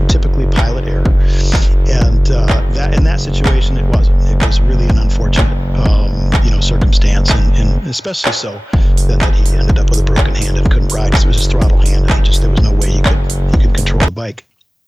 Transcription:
Already playing: analog synth bass F#1
0.10 kick
0.57 kick, clap
1.05 analog synth bass F#1, kick
1.53 kick, clap
2.01 kick
2.49 kick, clap
2.97 kick
3.46 kick, clap
3.94 kick
4.42 kick, clap
4.90 kick
5.38 kick, clap
5.86 kick
6.34 kick, clap
6.82 kick
7.29 kick, clap
8.26 clap
8.73 analog synth bass F#1, kick
8.98 open hi-hat
9.21 kick, clap
9.46 open hi-hat
9.69 kick
9.94 open hi-hat
10.18 kick, clap
10.42 open hi-hat
10.66 kick
10.90 open hi-hat
11.14 kick, clap
11.38 open hi-hat
11.62 kick, open hi-hat
11.86 open hi-hat
12.10 kick, clap
12.34 open hi-hat
12.58 kick
12.82 open hi-hat
13.06 kick, clap
13.30 open hi-hat
13.54 kick
13.78 open hi-hat
14.02 kick, clap

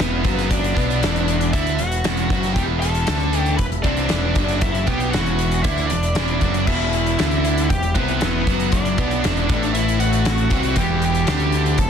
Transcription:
Already playing: distorted electric guitar E2, tonewheel organ E3 B3 E4 B4, lead electric guitar B3 B4
0.00 picked electric bass E1, distorted electric guitar E3, snare
0.24 picked electric bass F#1, distorted electric guitar F#2 F#3, kick, closed hi-hat
0.38 snare, closed hi-hat
0.51 lead electric guitar D4 D5, kick, closed hi-hat
0.64 closed hi-hat
0.75 picked electric bass B1, distorted electric guitar B2 B3, kick, closed hi-hat
0.90 closed hi-hat
1.02 picked electric bass E1, distorted electric guitar E2 E3, snare, closed hi-hat
1.16 closed hi-hat
1.28 closed hi-hat
1.41 closed hi-hat
1.53 picked electric bass D2, distorted electric guitar D3 D4, lead electric guitar E4 E5, kick, closed hi-hat
1.67 closed hi-hat
1.77 picked electric bass E1, distorted electric guitar E2, lead electric guitar F#5, closed hi-hat
1.81 lead electric guitar F#4
1.92 closed hi-hat
2.04 picked electric bass E1, distorted electric guitar E2 E3, snare, closed hi-hat
2.17 closed hi-hat
2.30 picked electric bass F#1, distorted electric guitar F#2 F#3, kick, closed hi-hat
2.43 snare, closed hi-hat
2.54 picked electric bass E1, distorted electric guitar E2 E3, lead electric guitar G4 G5, kick, closed hi-hat
2.80 lead electric guitar A4 A5, closed hi-hat
2.95 closed hi-hat
3.06 picked electric bass D2, distorted electric guitar D3 D4, snare, closed hi-hat
3.20 closed hi-hat
3.33 closed hi-hat
3.39 lead electric guitar G5
3.46 closed hi-hat
3.57 picked electric bass E1, distorted electric guitar E2, lead electric guitar B4 B5, kick, closed hi-hat
3.72 closed hi-hat
3.83 picked electric bass C2, distorted electric guitar C3 C4, lead electric guitar D4 D5, kick, closed hi-hat
3.97 closed hi-hat
4.09 picked electric bass E1, distorted electric guitar E2 E3, snare, closed hi-hat
4.35 picked electric bass F#1, distorted electric guitar F#2 F#3, kick, closed hi-hat
4.49 snare, closed hi-hat
4.61 lead electric guitar E5, kick, closed hi-hat
4.66 lead electric guitar E4
4.75 closed hi-hat
4.87 picked electric bass B1, distorted electric guitar B2 B3, lead electric guitar G4 G5, kick, closed hi-hat
5.00 closed hi-hat
5.11 picked electric bass E1, distorted electric guitar E2, lead electric guitar F#4 F#5, snare, closed hi-hat
5.15 distorted electric guitar E3
5.26 closed hi-hat
5.39 closed hi-hat
5.51 closed hi-hat
5.63 picked electric bass D2, distorted electric guitar D3 D4, lead electric guitar E5, kick, closed hi-hat
5.67 lead electric guitar E4
5.78 closed hi-hat
5.87 picked electric bass E1, lead electric guitar D5, closed hi-hat
5.91 distorted electric guitar E2, lead electric guitar D4
6.03 closed hi-hat
6.15 picked electric bass E1, distorted electric guitar E2 E3, snare, closed hi-hat
6.28 closed hi-hat
6.41 picked electric bass F#1, distorted electric guitar F#2 F#3, kick, closed hi-hat
6.54 closed hi-hat
6.67 picked electric bass E1, distorted electric guitar E2 E3, lead electric guitar E4 E5, kick, crash
6.93 closed hi-hat
7.06 closed hi-hat
7.19 picked electric bass D2, distorted electric guitar D3 D4, snare, closed hi-hat
7.31 closed hi-hat
7.45 closed hi-hat
7.58 closed hi-hat
7.69 picked electric bass E1, distorted electric guitar E2, lead electric guitar G5, kick, closed hi-hat
7.74 lead electric guitar G4
7.83 closed hi-hat
7.94 picked electric bass C2, distorted electric guitar C3 C4, lead electric guitar B4, kick, closed hi-hat
7.98 lead electric guitar B3
8.08 closed hi-hat
8.19 picked electric bass E1, distorted electric guitar E2 E3, snare, closed hi-hat
8.45 picked electric bass F#1, distorted electric guitar F#2 F#3, kick, closed hi-hat
8.60 closed hi-hat
8.72 lead electric guitar D4 D5, kick, closed hi-hat
8.85 closed hi-hat
8.97 picked electric bass B1, distorted electric guitar B2 B3, kick, closed hi-hat
9.11 closed hi-hat
9.23 picked electric bass E1, distorted electric guitar E2 E3, snare, closed hi-hat
9.37 closed hi-hat
9.48 picked electric bass A1, distorted electric guitar A2 A3, kick, closed hi-hat
9.63 closed hi-hat
9.73 lead electric guitar E4 E5, closed hi-hat
9.88 closed hi-hat
9.99 lead electric guitar F#5, closed hi-hat
10.03 lead electric guitar F#4
10.13 closed hi-hat
10.25 snare, closed hi-hat
10.38 closed hi-hat
10.49 picked electric bass C2, distorted electric guitar C3 C4, kick, closed hi-hat
10.63 closed hi-hat
10.76 picked electric bass E1, distorted electric guitar E2 E3, lead electric guitar G5, kick, closed hi-hat
10.81 lead electric guitar G4
11.02 lead electric guitar G5, closed hi-hat
11.06 lead electric guitar G4
11.14 closed hi-hat
11.27 picked electric bass D2, distorted electric guitar D3 D4, snare, closed hi-hat
11.40 closed hi-hat
11.52 closed hi-hat
11.66 closed hi-hat
11.78 picked electric bass E1, distorted electric guitar E2, lead electric guitar A4 A5, kick, closed hi-hat

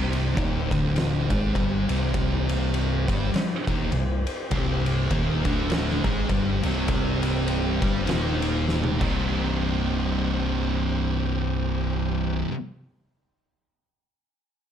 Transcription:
Already playing: fingered electric bass C1, distorted electric guitar C2 C3, tonewheel organ C4 G4 C5
0.13 ride
0.37 fingered electric bass D#1, distorted electric guitar D#2 D#3, kick, ride
0.71 fingered electric bass D1, distorted electric guitar D2 D3, kick, ride
0.96 snare, ride
1.30 fingered electric bass G#1, distorted electric guitar G#2 G#3, kick, ride
1.55 fingered electric bass G1, distorted electric guitar G2 G3, kick, ride
1.89 fingered electric bass C1, distorted electric guitar C2 C3, ride
2.14 kick, ride
2.49 ride
2.74 ride
3.08 fingered electric bass G1, distorted electric guitar G2 G3, kick, ride
3.33 muted fingered electric bass stroke, muted distorted electric guitar stroke, snare, ride
3.67 fingered electric bass D#1, distorted electric guitar D#2 D#3, kick, ride
3.92 fingered electric bass C1, distorted electric guitar C2, ride
4.27 ride
4.51 fingered electric bass C1, distorted electric guitar C2 C3, kick, ride
4.86 ride
5.11 fingered electric bass D#1, distorted electric guitar D#2 D#3, kick, ride
5.45 fingered electric bass D1, distorted electric guitar D2 D3, kick, ride
5.70 snare, ride
5.89 snare
6.04 fingered electric bass G#1, distorted electric guitar G#2 G#3, kick, ride
6.29 fingered electric bass G1, distorted electric guitar G2 G3, kick, ride
6.63 fingered electric bass C1, distorted electric guitar C2 C3, ride
6.88 kick, ride
7.23 ride
7.48 ride
7.82 fingered electric bass G1, distorted electric guitar G2 G3, kick, ride
8.07 fingered electric bass D#1, distorted electric guitar D#2 D#3, snare, ride
8.42 ride
8.68 snare
8.84 high tom
8.99 fingered electric bass C1, distorted electric guitar C2 G2 G3, tonewheel organ C4 G4 C5, kick, crash
9.03 distorted electric guitar C3 D#4

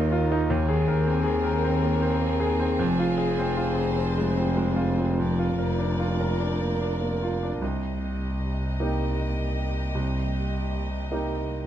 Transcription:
Already playing: grand piano D#2 A#3 D#4 F4 A#4, double bass D#2, string section D#4 F4 A#4
0.12 grand piano F4
0.32 grand piano D#4
0.49 grand piano D#2, string section C4 G#4 A#4
0.69 grand piano G#4
0.88 grand piano A#4
1.06 grand piano C4
1.24 grand piano G#4
1.44 grand piano A#4
1.63 grand piano C4
1.83 grand piano A#3
2.02 grand piano C4
2.21 grand piano A#3
2.40 grand piano G#4
2.60 grand piano C4
2.79 double bass F1, grand piano F2, string section C5
2.99 grand piano F4
3.18 grand piano G#4
3.39 grand piano C4
3.57 grand piano F4
3.76 grand piano G#4
3.96 grand piano C4
4.18 grand piano G#3
4.37 grand piano C4
4.57 grand piano G#3
4.76 grand piano F4
4.98 grand piano C4
5.18 grand piano F2, string section A#3 A#4 D5
5.39 grand piano F4
5.58 grand piano A#4
5.78 grand piano D4
5.99 grand piano F4
6.20 grand piano A#4
6.40 grand piano D4
6.60 grand piano A#3
6.81 grand piano D4
7.01 grand piano A#3
7.23 grand piano F4
7.43 grand piano D4
7.60 double bass C2, grand piano C2, string section A#3 G4 D#5
8.80 grand piano A#3 D#4 G4
9.95 grand piano C2
11.11 grand piano A#3 D#4 G4

